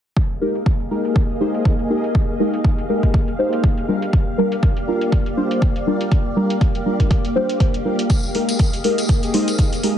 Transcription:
0.16 string machine A#3 G4 G#4 D#5 F5, kick, closed hi-hat
0.41 synth stab G#3 D#4 G4 A#4
0.55 closed hi-hat
0.66 kick
0.80 closed hi-hat
0.91 synth stab G#3 D#4 G4 A#4
1.05 closed hi-hat
1.16 kick, closed hi-hat
1.30 closed hi-hat
1.40 synth stab G#3 D#4 G4 C5
1.54 closed hi-hat
1.65 kick, closed hi-hat
1.79 closed hi-hat
1.90 synth stab G#3 D#4 G4 A#4
2.04 closed hi-hat
2.15 kick, closed hi-hat
2.40 synth stab G#3 D#4 G4 A#4
2.54 closed hi-hat
2.64 kick, closed hi-hat
2.78 closed hi-hat
2.89 synth stab G#3 D#4 G4 A#4
3.03 kick, closed hi-hat
3.14 kick, closed hi-hat
3.28 closed hi-hat
3.39 synth stab G#3 D#4 G4 C5
3.53 closed hi-hat
3.64 kick, closed hi-hat
3.78 closed hi-hat
3.88 synth stab G3 D4 F4 A#4, string machine A#3 D5
4.02 closed hi-hat
4.13 kick, closed hi-hat
4.38 synth stab G3 D4 F4 A#4
4.52 closed hi-hat
4.63 kick, closed hi-hat
4.77 closed hi-hat
4.88 synth stab G3 D4 F4 A#4
5.01 closed hi-hat
5.12 kick, closed hi-hat
5.26 closed hi-hat
5.37 synth stab G3 D4 F4 C5
5.51 closed hi-hat
5.62 kick, closed hi-hat
5.76 closed hi-hat
5.87 synth stab G3 D4 F4 A#4
6.01 closed hi-hat
6.12 kick, closed hi-hat
6.36 synth stab G3 D4 F4 A#4
6.50 closed hi-hat
6.61 kick, closed hi-hat
6.75 closed hi-hat
6.86 synth stab G3 D4 F4 A#4
7.00 kick, closed hi-hat
7.11 kick, closed hi-hat
7.25 closed hi-hat
7.35 synth stab G3 D4 F4 C5
7.49 closed hi-hat
7.60 kick, closed hi-hat
7.74 closed hi-hat
7.85 synth stab G3 D4 F4 A#4
7.99 closed hi-hat
8.10 string machine G#4 D#5, kick, closed hi-hat, tambourine
8.23 tambourine
8.35 synth stab G#3 D#4 G4 A#4, open hi-hat
8.49 closed hi-hat, tambourine
8.59 kick, closed hi-hat, tambourine
8.73 closed hi-hat, tambourine
8.84 synth stab G#3 D#4 G4 A#4, open hi-hat
8.98 closed hi-hat, tambourine
9.08 kick, closed hi-hat, tambourine
9.23 closed hi-hat, tambourine
9.34 synth stab G#3 D#4 G4 C5, open hi-hat
9.48 closed hi-hat, tambourine
9.58 kick, closed hi-hat, tambourine
9.73 closed hi-hat, tambourine
9.83 synth stab G#3 D#4 G4 A#4, open hi-hat

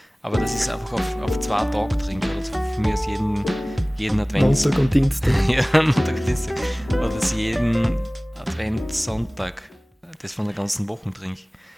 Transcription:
0.33 fm bass G1, upright piano A3 B3 D4, kick, closed hi-hat, shaker
0.37 upright piano F#4, hollow-body jazz guitar G4
0.54 shaker
0.65 closed hi-hat, shaker
0.86 closed hi-hat, shaker
0.96 fm bass A1, hollow-body jazz guitar F#4, snare, closed hi-hat, low conga, shaker
1.17 high conga, shaker
1.26 upright piano A3 B3 D4 A4, kick, closed hi-hat, low conga, shaker
1.48 closed hi-hat, shaker
1.56 fm bass B1, hollow-body jazz guitar C#4, closed hi-hat
1.60 hollow-body jazz guitar D4, shaker
1.79 high conga, shaker
1.90 kick, closed hi-hat, shaker
2.11 closed hi-hat, high conga, shaker
2.21 fm bass G1, hollow-body jazz guitar E4, snare, closed hi-hat, shaker
2.41 closed hi-hat, shaker
2.53 fm bass C2, hollow-body jazz guitar F#4, closed hi-hat, low conga, shaker
2.73 closed hi-hat, shaker
2.84 fm bass B1, hollow-body jazz guitar A4, kick, closed hi-hat, shaker
3.05 shaker
3.15 closed hi-hat, shaker
3.36 closed hi-hat, shaker
3.44 fm bass F#1, upright piano A3 C#4 D4, snare, closed hi-hat, low conga, shaker
3.49 upright piano F#4
3.67 high conga, shaker
3.78 kick, closed hi-hat, low conga, shaker
3.98 closed hi-hat, shaker
4.09 fm bass A#1, closed hi-hat, shaker
4.29 high conga, shaker
4.38 upright piano G#3 C4 D4 F4, kick, closed hi-hat, shaker
4.61 closed hi-hat, high conga, shaker
4.71 fm bass G#1, snare, closed hi-hat, shaker
4.91 kick, closed hi-hat, shaker
5.03 fm bass A#1, closed hi-hat, low conga, shaker
5.23 kick, closed hi-hat, shaker
5.34 fm bass A1, hollow-body jazz guitar G4, kick, closed hi-hat, shaker
5.54 shaker
5.65 closed hi-hat, shaker
5.85 closed hi-hat, shaker
5.94 fm bass E2, upright piano G3 B3 C4 E4, snare, closed hi-hat, low conga, shaker
5.99 hollow-body jazz guitar F#4
6.17 high conga, shaker
6.27 kick, closed hi-hat, low conga, shaker
6.48 hollow-body jazz guitar G4, closed hi-hat, shaker
6.59 fm bass B1, hollow-body jazz guitar B4, closed hi-hat, shaker
6.79 high conga, shaker
6.88 upright piano G3 B3 C4, kick, closed hi-hat, shaker
6.92 upright piano E4, hollow-body jazz guitar C5
7.11 closed hi-hat, high conga, shaker
7.22 fm bass A1, snare, closed hi-hat, shaker
7.41 closed hi-hat, shaker
7.53 fm bass A1, hollow-body jazz guitar D5, closed hi-hat, low conga, shaker
7.73 hollow-body jazz guitar C5, closed hi-hat, shaker
7.84 fm bass G#1, kick, closed hi-hat, shaker
8.04 closed hi-hat, shaker
8.15 closed hi-hat, shaker
8.35 closed hi-hat, shaker
8.46 fm bass D#2, snare, closed hi-hat, low conga, shaker
8.66 closed hi-hat, high conga, shaker
8.75 upright piano F#3 C4 D4, kick, closed hi-hat, low conga, shaker
8.79 upright piano D#4
8.98 closed hi-hat, shaker
9.08 fm bass C2, kick, closed hi-hat, shaker
9.29 closed hi-hat, high conga, shaker
9.40 kick, closed hi-hat, shaker
9.60 closed hi-hat, high conga, shaker
9.70 fm bass D2, upright piano F#3 C4 D4 F#4, snare, closed hi-hat, shaker
9.91 kick, shaker
10.02 fm bass D#2, closed hi-hat, low conga, shaker
10.22 kick, closed hi-hat

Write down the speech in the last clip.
aber das ist einfach auf, auf zwei Tage trinke oder von mir aus jeden, jeden Advent. Montag und Dienstag. ja, Montag und Dienstag. Oder dass jeden Adventssonntag das von der ganzen Woche trinke.